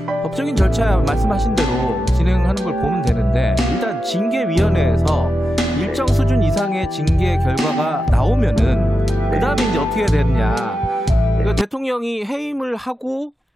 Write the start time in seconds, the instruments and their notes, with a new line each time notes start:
Already playing: analog synth pad B2 E3 D4 G4, grand piano D5 E5 B5
0.08 grand piano D5 G5 B5, soft synth lead D5
0.33 grand piano A4 D5
0.56 fingered electric bass A1, grand piano E3 A3 B3 C#4, analog synth pad A3 G4 B4 C#5, kick, closed hi-hat, impact
0.60 grand piano G4, soft synth lead E5
1.07 soft synth lead G5, closed hi-hat
1.58 soft synth lead A5, snare, closed hi-hat
2.07 fingered electric bass B1, closed hi-hat
2.35 soft synth lead A5
2.57 soft synth lead G5, closed hi-hat
2.83 muted fingered electric bass stroke
3.07 fingered electric bass B1, soft synth lead E5, kick, closed hi-hat
3.57 soft synth lead F5, snare, closed hi-hat
4.10 soft synth lead E5
4.55 fingered electric bass E1, grand piano E3 G3 B3 D4, analog synth pad E3 E4 D5, closed hi-hat
4.60 grand piano G4
5.08 soft synth lead D5, closed hi-hat
5.58 snare, closed hi-hat
6.08 fingered electric bass G1, soft synth lead E5, closed hi-hat
6.57 soft synth lead G5, closed hi-hat
6.83 muted fingered electric bass stroke
7.07 fingered electric bass F1, kick, closed hi-hat
7.58 snare, closed hi-hat
8.08 fingered electric bass G#1, soft synth lead D5, kick
8.56 fingered electric bass G1, grand piano F3 A3 B3 E4, analog synth pad G3 G4 A4 B4 E5, soft synth lead E5, kick, closed hi-hat
8.61 grand piano G4
9.08 soft synth lead G5, closed hi-hat
9.58 soft synth lead A5, snare, closed hi-hat
10.08 fingered electric bass A1, closed hi-hat
10.35 soft synth lead A5
10.57 analog synth pad G5, soft synth lead G5, closed hi-hat
10.83 muted fingered electric bass stroke
11.08 fingered electric bass A1, soft synth lead E5, kick, closed hi-hat
11.57 grand piano F3 A3 B3, closed hi-hat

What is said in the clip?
법적인 절차 말씀하신 대로 진행하는 걸 보면 되는데 일단 징계위원회에서 일정 네. 수준 이상의 징계 결과가 나오면은 네. 그 다음에 이제 어떻게 해야 되느냐. 네. 그러니까 대통령이 해임을 하고